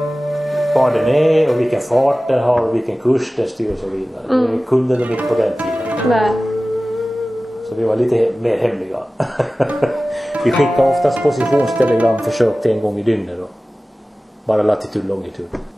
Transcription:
Already playing: koto D3, shakuhachi C#5
0.02 shakuhachi D5
1.47 shakuhachi D5
1.90 shakuhachi E5
2.10 shakuhachi E5
4.95 koto A5
4.99 koto E5 F5
5.04 koto A#4 D5
5.11 koto F4 A4
5.18 koto D4 E4, shakuhachi D5
5.57 koto E4, shakuhachi E5
5.67 koto F5
5.73 koto D5 E5
5.80 koto A#4
5.85 koto F4 A4
5.90 koto D4 E4
5.97 koto A2 A3 A#3, shakuhachi A4
7.02 shakuhachi A#4
7.23 shakuhachi A4
7.59 shakuhachi A#4
7.81 shakuhachi A4
9.67 koto D4, shakuhachi C#5
9.83 shakuhachi D5
10.34 koto E4
10.53 koto F3 E4, shakuhachi F5
10.70 koto F4
11.16 koto F4
11.38 koto E4, shakuhachi E5
11.45 koto E4
11.52 koto E4
11.59 koto E4
11.68 koto E4
11.76 koto E4
11.82 koto E4
11.88 koto E4
12.00 koto E4
12.18 koto D4
12.23 shakuhachi D5

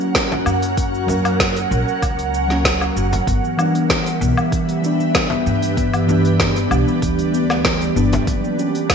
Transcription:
Already playing: synth keys F#3 A#3 C#4, ambient pad C#4 F#4 A#4 F#5
0.00 cabasa
0.15 kick, snare, open hi-hat, cabasa
0.32 frame drum, cabasa
0.46 upright bass F#2, cabasa, low woodblock
0.62 open hi-hat, cabasa
0.77 kick, open hi-hat, cabasa
0.94 cabasa
1.07 synth keys F#3 A#3, frame drum, cabasa
1.11 synth keys C#4
1.25 open hi-hat, cabasa, low woodblock
1.40 kick, snare, open hi-hat, cabasa
1.56 open hi-hat, cabasa
1.71 upright bass A#1, cabasa
1.88 cabasa
2.02 upright bass C#2, kick, open hi-hat, cabasa, low woodblock
2.19 open hi-hat, cabasa
2.34 cabasa
2.48 synth keys F#3 A#3 C#4, snare, cabasa
2.65 kick, snare, open hi-hat, cabasa
2.81 cabasa, low woodblock
2.96 upright bass F#1, cabasa
3.13 open hi-hat, frame drum, cabasa
3.27 upright bass G1, steel tongue drum B3, ambient pad D4 G4 B4 E5, kick, open hi-hat, cabasa
3.44 steel tongue drum E3, cabasa
3.57 synth keys E3 B3 D4, steel tongue drum G3, cabasa, low woodblock
3.75 steel tongue drum B3, open hi-hat, cabasa
3.90 steel tongue drum E3, kick, snare, open hi-hat, cabasa
4.06 steel tongue drum G3, open hi-hat, cabasa
4.21 upright bass B1, steel tongue drum B3, cabasa
4.37 steel tongue drum E3, cabasa, low woodblock
4.52 steel tongue drum E3, kick, open hi-hat, cabasa
4.69 steel tongue drum G3, open hi-hat, cabasa
4.82 synth keys E3 B3 D4, steel tongue drum B3, cabasa
5.00 steel tongue drum E3, cabasa
5.15 kick, snare, open hi-hat, cabasa, low woodblock
5.30 steel tongue drum B3, frame drum, cabasa
5.46 upright bass G2, steel tongue drum E3, cabasa
5.62 steel tongue drum G3, open hi-hat, cabasa
5.77 steel tongue drum B3, ambient pad D5, kick, open hi-hat, cabasa
5.93 steel tongue drum E3, open hi-hat, cabasa, low woodblock
6.06 synth keys E3 B3, steel tongue drum E3, frame drum, cabasa
6.10 synth keys D4
6.25 open hi-hat, cabasa
6.40 kick, snare, open hi-hat, cabasa
6.56 steel tongue drum E3, open hi-hat, cabasa
6.71 upright bass B1, steel tongue drum G3, cabasa, low woodblock
6.87 steel tongue drum B3, cabasa
7.02 upright bass D2, steel tongue drum E3, kick, open hi-hat, cabasa
7.18 steel tongue drum G3, open hi-hat, cabasa
7.33 steel tongue drum B3, cabasa
7.50 steel tongue drum E3, snare, cabasa, low woodblock
7.64 steel tongue drum E3, kick, snare, open hi-hat, cabasa
7.81 steel tongue drum G3, open hi-hat, cabasa
7.95 upright bass G1, synth keys E3 B3 D4, steel tongue drum B3, cabasa
8.13 open hi-hat, frame drum, cabasa
8.27 upright bass F#1, steel tongue drum F#3, ambient pad C#4 F#4 A#4 F#5, kick, open hi-hat, cabasa
8.44 steel tongue drum A#3, cabasa
8.58 synth keys F#3 A#3 C#4, steel tongue drum C#4, cabasa
8.75 steel tongue drum F#3, open hi-hat, cabasa
8.89 steel tongue drum A#3, kick, snare, open hi-hat, cabasa, low woodblock

